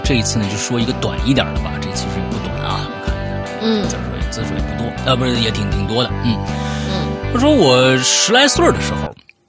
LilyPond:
<<
  \new Staff \with { instrumentName = "Harmonium" } { \time 4/4 \key g \major \tempo 4 = 79 <g' b' e'' g''>1~ | <g' b' e'' g''>1 | <g' b' d'' g''>1 | }
  \new Staff \with { instrumentName = "Overdriven electric guitar" } { \time 4/4 \key g \major <g b d' g'>8 b8 g8 d'8 b8 g'8 d'8 g'8 | g8 b8 g8 d'8 b8 g'8 d'8 g'8 | g,8 b8 g8 d'8 g'8 d'8 b8 g'8 | }
  \new Staff \with { instrumentName = "Picked electric bass" } { \clef bass \time 4/4 \key g \major g,,8 r8 b,,8 r16 d,8. b,,8. g,,8 r16 | g,,8 r8 b,,8 r16 d,8. b,,8. g,,8 r16 | g,,8 d,4 g,,8 r4 r16 b,,16 d,8 | }
  \new DrumStaff \with { instrumentName = "Drums" } \drummode { \time 4/4 <hh bd>8 hh8 <hh sn>8 <hh bd>8 <hh bd>8 hh8 <hh sn>8 hh8 | <hh bd>8 hh8 <hh sn>8 <hh bd>8 <hh bd>8 hh8 <hh sn>8 <hh bd>8 | r4 r4 r4 r4 | }
>>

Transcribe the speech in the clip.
这一次呢，就说一个短一点的吧，这其实也不短啊，我看一下这嗯。字数字数也不多啊，不是也挺挺多的，嗯。嗯，他说我十来岁的时候，